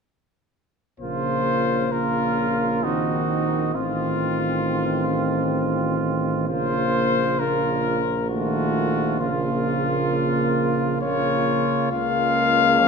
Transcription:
1.00 3.70 A#1 soft
1.00 1.88 C#3 soft
1.00 1.88 A#3 soft
1.00 1.88 F4 soft
1.00 1.94 C5 medium
1.91 2.85 C#3 soft
1.91 2.86 A#3 soft
1.91 2.85 F4 soft
1.91 2.85 A#4 medium
2.83 3.74 D#3 soft
2.83 3.74 C4 soft
2.83 3.77 D#4 soft
2.83 3.73 F#4 medium
3.74 6.50 A1 soft
3.74 6.44 D#3 soft
3.74 6.44 C4 soft
3.74 5.98 F4 medium
3.74 6.48 F4 soft
6.48 11.75 A#1 medium
6.48 7.38 C#3 soft
6.48 7.22 A#3 soft
6.48 7.38 F4 soft
6.48 7.41 C5 medium
7.39 8.01 C#3 soft
7.39 8.01 A#3 soft
7.39 8.02 F4 soft
7.39 8.29 A#4 medium
8.30 9.16 D#3 soft
8.30 9.17 A3 soft
8.30 9.16 F4 soft
8.30 9.22 F#4 medium
9.19 10.98 C#3 medium
9.19 10.98 A#3 medium
9.19 10.98 F4 soft
9.19 11.00 F4 medium
11.01 11.90 C#3 medium
11.01 11.91 A#3 medium
11.01 11.90 F4 soft
11.01 11.90 C#5 medium
11.92 12.88 C#2 medium
11.92 12.77 C#3 medium
11.92 12.88 A#3 medium
11.92 12.81 F4 soft
11.92 12.88 F5 medium
12.79 12.88 F3 medium
12.79 12.88 C#4 medium

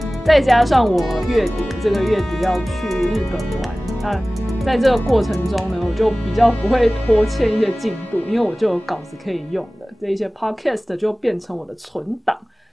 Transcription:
0.00 0.19 E1 medium
0.00 0.23 C#3 medium
0.00 0.27 G#3 loud
0.00 0.27 A3 medium
0.00 0.08 A3 medium
0.00 0.28 C#4 medium
0.00 0.28 E4 medium
0.00 0.25 E4 medium
0.00 0.28 A4 medium
0.00 0.24 G#5 medium
0.00 closed hi-hat medium
0.14 closed hi-hat soft
0.25 0.79 A1 loud
0.25 2.17 D3 medium
0.25 0.49 F#3 medium
0.25 2.17 B3 medium
0.25 0.75 D4 medium
0.25 2.17 F#4 medium
0.25 0.33 A4 loud
0.25 kick loud
0.25 closed hi-hat soft
0.38 closed hi-hat soft
0.50 0.64 A3 medium
0.50 closed hi-hat medium
0.62 0.66 E4 medium
0.62 closed hi-hat soft
0.74 0.88 B3 medium
0.74 0.81 C#5 loud
0.74 kick loud
0.74 closed hi-hat soft
0.86 0.90 D5 medium
0.86 closed hi-hat soft
0.98 1.64 E1 loud
0.98 1.21 D4 medium
0.98 1.24 F#4 loud
0.98 1.02 A4 medium
0.98 closed hi-hat medium
1.10 1.17 A5 medium
1.10 closed hi-hat soft
1.22 1.45 B3 medium
1.22 1.33 A4 medium
1.22 1.42 A4 loud
1.22 kick medium
1.22 closed hi-hat soft
1.35 closed hi-hat soft
1.40 1.47 D4 medium
1.46 1.70 A3 medium
1.46 1.96 C#4 loud
1.46 1.51 E4 medium
1.46 closed hi-hat medium
1.58 1.69 A4 loud
1.58 closed hi-hat soft
1.70 2.12 B1 loud
1.70 1.94 B3 medium
1.70 finger snap medium
1.70 kick loud
1.70 closed hi-hat soft
1.83 closed hi-hat soft
1.94 2.02 A3 medium
1.94 2.18 D4 medium
1.94 2.66 D#4 loud
1.94 closed hi-hat medium
2.07 closed hi-hat soft
2.19 2.73 A1 loud
2.19 4.11 B2 medium
2.19 2.42 F#3 medium
2.19 5.79 A3 medium
2.19 4.11 D#4 medium
2.19 2.26 A4 loud
2.19 kick loud
2.19 closed hi-hat soft
2.31 closed hi-hat soft
2.43 2.67 A3 medium
2.43 closed hi-hat medium
2.55 2.60 D#4 medium
2.55 closed hi-hat soft
2.67 2.82 B3 medium
2.67 3.17 D#4 loud
2.67 2.74 C#5 medium
2.67 kick loud
2.67 closed hi-hat soft
2.79 2.84 C#5 medium
2.79 closed hi-hat soft
2.91 4.06 D#1 loud
2.91 2.96 A4 medium
2.91 3.15 A4 medium
2.91 closed hi-hat medium
3.03 3.11 A5 medium
3.03 closed hi-hat soft
3.15 3.30 F#3 loud
3.15 3.65 C#4 medium
3.15 3.26 A4 medium
3.15 kick loud
3.15 closed hi-hat soft
3.27 closed hi-hat soft
3.40 3.64 A3 medium
3.40 3.44 D#4 medium
3.40 closed hi-hat medium
3.52 3.62 A4 loud
3.52 closed hi-hat soft
3.64 4.14 B3 medium
3.64 3.88 B3 medium
3.64 finger snap medium
3.64 kick medium
3.64 closed hi-hat soft
3.77 closed hi-hat soft
3.88 3.95 A3 medium
3.88 4.12 D#4 medium
3.88 closed hi-hat medium
4.00 closed hi-hat soft
4.12 4.66 A1 loud
4.12 5.81 E3 medium
4.12 4.36 F#3 medium
4.12 5.82 A3 loud
4.12 5.81 F#4 medium
4.12 4.19 A4 loud
4.12 kick loud
4.12 closed hi-hat soft
4.25 closed hi-hat soft
4.36 4.51 A3 medium
4.36 closed hi-hat medium
4.48 4.53 E4 medium
4.48 closed hi-hat soft
4.61 4.75 C#4 medium
4.61 4.68 C#5 loud
4.61 kick loud
4.61 closed hi-hat soft
4.73 4.77 C#5 medium
4.73 closed hi-hat soft
4.85 5.11 E1 loud
4.85 5.09 E4 medium
4.85 4.89 A4 medium
4.85 closed hi-hat medium
4.97 5.04 A5 medium
4.97 closed hi-hat soft
5.09 5.75 C#2 loud
5.09 5.33 C#4 medium
5.09 5.20 A4 medium
5.09 kick loud
5.09 closed hi-hat soft
5.21 closed hi-hat soft
5.33 5.57 F#3 medium
5.33 5.40 C#5 medium
5.33 closed hi-hat medium
5.45 5.50 A4 medium
5.45 closed hi-hat soft
5.58 5.81 A3 medium
5.58 5.65 E5 medium
5.58 finger snap medium
5.58 kick loud
5.58 closed hi-hat soft
5.70 5.77 E5 medium
5.70 closed hi-hat soft
5.82 7.47 A1 loud
5.82 9.54 C#3 medium
5.82 6.27 G#3 medium
5.82 9.54 G#3 medium
5.82 9.54 C#4 loud
5.82 9.54 E4 medium
5.82 6.27 A5 medium
5.82 kick loud

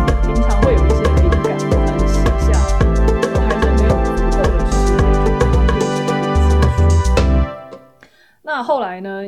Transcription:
0.00 0.60 A4 medium
0.00 2.77 D5 medium
0.00 0.60 F5 medium
0.00 2.77 C6 medium
0.08 0.30 F1 loud
0.08 0.28 D5 medium
0.08 kick medium
0.08 cross-stick medium
0.08 shaker medium
0.23 0.37 D3 medium
0.23 0.37 A3 medium
0.23 0.37 C4 medium
0.23 0.37 F4 medium
0.23 shaker soft
0.35 0.64 G1 loud
0.35 shaker medium
0.50 shaker medium
0.62 0.97 C2 loud
0.62 1.01 D3 loud
0.62 1.01 G3 medium
0.62 1.01 C4 medium
0.62 1.01 E4 loud
0.62 7.13 G4 medium
0.62 4.68 E5 medium
0.62 kick loud
0.62 cross-stick medium
0.62 shaker medium
0.77 shaker medium
0.90 1.01 A4 medium
0.90 shaker medium
1.04 1.37 D2 loud
1.04 1.41 D3 medium
1.04 1.41 G3 medium
1.04 1.41 C4 medium
1.04 1.41 E4 medium
1.04 1.14 C5 medium
1.04 cross-stick loud
1.04 shaker medium
1.17 1.28 C5 medium
1.17 kick medium
1.17 shaker medium
1.32 cross-stick medium
1.32 shaker medium
1.44 1.69 D3 medium
1.44 1.70 G3 medium
1.44 1.70 C4 medium
1.44 1.70 E4 medium
1.44 1.56 A4 medium
1.44 shaker medium
1.59 shaker medium
1.71 2.10 D3 medium
1.71 2.10 G3 medium
1.71 2.10 C4 medium
1.71 2.10 E4 loud
1.71 1.92 C5 medium
1.71 kick loud
1.71 shaker medium
1.87 shaker medium
1.99 2.34 G1 medium
1.99 shaker medium
2.14 2.28 D3 medium
2.14 2.28 G3 medium
2.14 2.28 C4 medium
2.14 2.28 E4 medium
2.14 shaker medium
2.26 2.46 D5 medium
2.26 kick medium
2.26 cross-stick medium
2.26 shaker medium
2.41 2.64 C2 loud
2.41 2.55 D3 medium
2.41 2.55 G3 medium
2.41 2.55 C4 medium
2.41 2.55 E4 medium
2.41 shaker soft
2.54 open hi-hat medium
2.54 shaker medium
2.68 2.78 G1 medium
2.68 shaker medium
2.81 3.16 A1 loud
2.81 3.19 E3 loud
2.81 3.19 A3 medium
2.81 3.19 C4 medium
2.81 3.20 G4 loud
2.81 4.70 C5 medium
2.81 4.70 A5 medium
2.81 kick loud
2.81 cross-stick medium
2.81 shaker medium
2.96 shaker medium
3.08 3.19 A4 medium
3.08 shaker soft
3.23 3.59 E3 medium
3.23 3.60 A3 medium
3.23 3.60 C4 medium
3.23 3.60 G4 medium
3.23 3.32 C5 medium
3.23 cross-stick loud
3.23 shaker medium
3.35 3.46 C5 medium
3.35 kick medium
3.35 shaker medium
3.50 cross-stick medium
3.50 shaker medium
3.62 3.97 C2 loud
3.62 3.88 E3 medium
3.62 3.88 A3 medium
3.62 3.88 C4 medium
3.62 3.88 G4 medium
3.62 3.74 A4 medium
3.62 cross-stick medium
3.62 shaker medium
3.78 shaker medium
3.89 4.28 E3 medium
3.89 4.28 A3 medium
3.89 4.28 C4 medium
3.89 4.28 G4 loud
3.89 4.10 C5 medium
3.89 kick loud
3.89 shaker medium
4.05 shaker medium
4.17 4.39 E1 loud
4.17 shaker soft
4.32 4.46 E3 medium
4.32 4.46 A3 medium
4.32 4.46 C4 medium
4.32 4.46 G4 medium
4.32 shaker medium
4.44 4.67 E1 loud
4.44 4.65 D5 medium
4.44 kick medium
4.44 cross-stick medium
4.44 shaker medium
4.59 4.73 E3 medium
4.59 4.73 A3 medium
4.59 4.73 C4 medium
4.59 4.71 G4 medium
4.59 shaker soft
4.71 4.94 G1 loud
4.71 4.97 D3 medium
4.71 4.97 G3 medium
4.71 4.97 B3 medium
4.71 4.97 G4 loud
4.71 7.14 B4 medium
4.71 7.14 D5 medium
4.71 7.14 B5 loud
4.71 open hi-hat medium
4.71 shaker medium
4.86 shaker loud
4.98 5.34 G1 loud
4.98 5.37 D3 loud
4.98 5.37 G3 medium
4.98 5.37 B3 medium
4.98 5.37 G4 loud
4.98 kick loud
4.98 cross-stick medium
4.98 shaker medium
5.14 shaker medium
5.26 5.37 A4 medium
5.26 shaker medium
5.41 5.74 B1 loud
5.41 5.78 D3 medium
5.41 5.78 G3 medium
5.41 5.78 B3 medium
5.41 5.78 G4 medium
5.41 5.50 B4 medium
5.41 cross-stick loud
5.41 mid tom medium
5.41 shaker medium
5.53 5.65 B4 medium
5.53 kick medium
5.53 shaker medium
5.68 cross-stick medium
5.68 shaker medium
5.80 6.06 D3 medium
5.80 6.06 G3 medium
5.80 6.06 B3 medium
5.80 6.06 G4 medium
5.80 5.92 A4 medium
5.80 open hi-hat medium
5.80 shaker medium
5.96 shaker medium
6.08 6.46 D3 medium
6.08 6.47 G3 medium
6.08 6.47 B3 medium
6.08 6.47 G4 loud
6.08 6.28 B4 medium
6.08 shaker medium
6.23 shaker soft
6.35 6.70 D2 medium
6.35 shaker soft
6.50 6.64 D3 medium
6.50 6.64 G3 medium
6.50 6.64 B3 medium
6.50 6.64 G4 medium
6.50 shaker medium
6.62 6.83 D5 medium
6.62 cross-stick medium
6.62 mid tom loud
6.62 shaker medium
6.77 7.00 E2 loud
6.77 6.91 D3 medium
6.77 6.91 G3 medium
6.77 6.92 B3 medium
6.77 6.92 G4 medium
6.77 shaker soft
6.90 open hi-hat medium
6.90 shaker medium
7.05 7.15 B1 medium
7.05 shaker loud
7.16 7.42 C2 loud
7.16 7.42 C3 medium
7.16 7.38 D3 medium
7.16 7.38 G3 medium
7.16 7.42 C4 medium
7.16 7.38 C4 medium
7.16 7.38 E4 loud
7.16 7.33 C5 medium
7.16 7.42 D5 medium
7.16 7.42 E5 medium
7.16 snare loud
7.16 floor tom loud

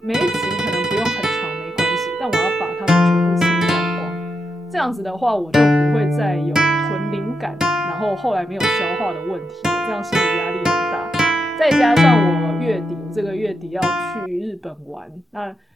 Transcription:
0.00 0.12 F4 soft
0.00 0.96 A4 medium
0.14 0.20 B4 medium
0.21 0.27 B4 soft
0.27 0.34 B4 soft
0.34 0.42 B4 soft
0.43 0.50 B4 soft
0.51 0.58 B4 soft
0.59 0.67 B4 soft
0.67 0.72 B4 soft
0.73 0.83 B4 soft
0.84 0.90 B4 soft
0.91 0.96 B4 soft
0.97 1.05 B4 soft
1.05 1.78 B4 medium
1.23 2.32 A4 medium
1.78 3.56 B4 medium
2.33 3.61 A4 medium
2.88 6.06 F3 soft
2.88 3.47 F4 medium
3.41 3.74 E4 medium
3.61 5.52 A4 soft
3.68 5.87 F4 medium
5.54 8.65 D3 soft
5.54 7.97 D4 medium
6.56 7.67 E4 medium
7.61 9.64 F4 medium
8.60 10.15 A4 medium
8.60 10.12 B4 medium
9.65 10.65 F4 medium
10.12 12.05 A4 medium
10.12 11.90 B4 medium
10.65 11.13 F4 medium
11.14 11.25 F4 soft
11.19 11.96 E4 medium
11.71 14.14 D4 medium
11.96 14.26 E3 soft
11.96 13.88 E4 medium
13.82 14.26 F4 medium

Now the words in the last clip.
每一集可能不用很长，没关系，但我要把它们全部清光光。这样子的话，我就不会再有囤灵感，然后后来没有消化的问题了。这样心理压力很大。再加上我月底，我这个月底要去日本玩，那。